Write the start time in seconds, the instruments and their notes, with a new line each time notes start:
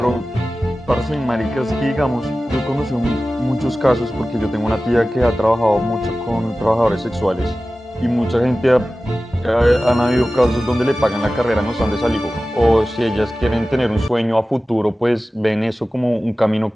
Already playing: french horn section F4, violin section F5
0.08 double bass section F1, cello section F2, viola section A4, violin section C5, taiko high
0.35 double bass section F1, cello section F2, violin section F4, viola section A4, french horn section A4, taiko low-mid
0.62 double bass section F1, cello section F2, viola section A4, violin section A4, taiko low
0.89 cello section D2, double bass section D2, french horn section A3, violin section F4 F5, viola section A4, taiko
1.43 double bass section D2, cello section D2, viola section A4, violin section D5
1.69 cello section D2, double bass section D2, violin section F4, viola section A4
1.96 cello section D2, double bass section D2, french horn section D4, viola section A4, violin section A4
2.23 double bass section D2, cello section D2, viola section A4, violin section D5
2.48 double bass section D2, cello section D2, french horn section C4, violin section F4, viola section A4
2.70 french horn section A#3
2.77 double bass section D2, cello section D2, viola section A4, violin section A4
2.86 french horn section C4
3.04 double bass section D2, cello section D2, french horn section D4, violin section F4, viola section A4, taiko
3.57 double bass section D2, cello section D2, french horn section D#4, viola section A4, violin section D5
3.76 french horn section D4
3.86 cello section D2, double bass section D2, violin section F4, viola section A4
3.96 french horn section F4
4.12 cello section D2, double bass section D2, french horn section D4, violin section A4, viola section A4
4.40 double bass section D2, cello section D2, viola section A4, violin section D5
4.66 double bass section D2, cello section D2, violin section F4, french horn section F4, viola section A4
4.94 double bass section D2, cello section D2, violin section A4, viola section A4
5.21 double bass section F1, cello section F2, violin section F4 F5, french horn section F4, viola section A4, taiko
5.76 double bass section F1, cello section F2, viola section A4, violin section C5
6.02 double bass section F1, cello section F2, violin section F4, viola section A4
6.30 double bass section F1, cello section F2, french horn section C4, violin section A4, viola section A4
6.57 double bass section F1, cello section F2, viola section A4, violin section C5
6.83 double bass section F1, cello section F2, french horn section D4, violin section F4, viola section A4
7.05 french horn section C4
7.11 double bass section F1, cello section F2, violin section A4, viola section A4
7.23 french horn section A#3
7.38 double bass section F1, cello section F2, violin section F4, viola section A4, taiko
7.42 french horn section A3
7.94 double bass section F1, cello section F2, viola section A4, violin section C5
8.22 double bass section F1, cello section F2, violin section F4, viola section A4
8.51 double bass section F1, cello section F2, violin section A4, viola section A4
8.78 double bass section F1, cello section F2, viola section A4, violin section C5, taiko mid
9.05 double bass section F1, cello section F2, violin section F4, viola section A4, taiko low-mid
9.33 double bass section F1, cello section F2, violin section A4, viola section A4, taiko low
9.60 double bass section D2, cello section D2, timpani D3, viola section D3 D4, french horn section F4, violin section A4 D5 F6, taiko
9.88 double bass section D2, cello section D2, viola section D3, taiko low
10.16 cello section D2, double bass section D2, viola section D3
10.43 double bass section D2, cello section D2, viola section D3, french horn section D#4, violin section D#6, taiko
10.70 violin section D6, taiko low
10.75 french horn section D4
10.98 double bass section D2, cello section D2, viola section D3
11.25 cello section D2, double bass section D2, viola section D3, french horn section C4, violin section C6, taiko
11.42 french horn section A#3, violin section A#5
11.53 double bass section D2, cello section D2, viola section D3, taiko low
11.62 french horn section C4, violin section C6
11.79 double bass section D2, cello section D2, viola section D3, french horn section D4, violin section D6, taiko
12.07 double bass section D2, cello section D2, viola section D3
12.34 double bass section D2, cello section D2, viola section D3, french horn section A3, violin section A5
12.62 double bass section D2, cello section D2, viola section D3, taiko
13.16 double bass section D2, cello section D2, viola section D3
13.43 double bass section D2, cello section D2, viola section D3, taiko
13.71 double bass section D2, cello section D2, viola section D3
13.96 double bass section G1, cello section G2, timpani G2, viola section D3 D4, french horn section D4, violin section A#4 D5 D6, taiko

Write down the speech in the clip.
Pero, parce, marica, es que digamos, yo he conocido mu- muchos casos porque yo tengo una tía que ha trabajado mucho con trabajadores sexuales y mucha gente ha, ha- han habido casos donde le pagan la carrera en los Andes al hijo. O si ellas quieren tener un sueño a futuro, pues ven eso como un camino